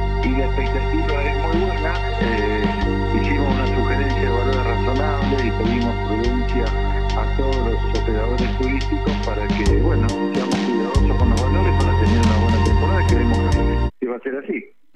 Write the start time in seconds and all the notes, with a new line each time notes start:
Already playing: G1 G3 D4 F4 G4 A#4 F5 A#5
0.23 closed hi-hat
0.66 closed hi-hat
1.09 closed hi-hat
1.52 snare, closed hi-hat
1.78 closed hi-hat
1.95 closed hi-hat
2.21 snare
2.38 closed hi-hat
2.64 snare
2.78 G3 D4, closed hi-hat
2.82 G1 F4
2.86 A#4
3.24 closed hi-hat
3.50 snare
3.66 closed hi-hat
4.10 closed hi-hat
4.53 closed hi-hat
4.96 closed hi-hat
5.22 snare
5.38 closed hi-hat
5.65 snare
5.81 closed hi-hat
6.24 G1, closed hi-hat
6.49 closed hi-hat
6.67 closed hi-hat
7.10 closed hi-hat
7.53 closed hi-hat
7.95 closed hi-hat
8.38 snare, closed hi-hat
8.63 closed hi-hat
8.81 closed hi-hat
9.07 snare
9.23 closed hi-hat
9.50 snare
9.66 G1 G3 D4 F4 G4 A#5, kick, closed hi-hat
9.70 A#4
10.07 G3 D4, closed hi-hat
10.13 F4 A#4
10.35 snare
10.51 snare, closed hi-hat
10.95 G1, kick, closed hi-hat
11.20 F1, kick
11.37 closed hi-hat
11.80 closed hi-hat
12.06 snare
12.23 snare, closed hi-hat
12.49 snare
12.66 kick, closed hi-hat
13.09 G3 D4 F4, kick, closed hi-hat
13.13 A#4
13.34 closed hi-hat
13.50 A#1 G3 D4, kick, closed hi-hat
13.56 F4 A#4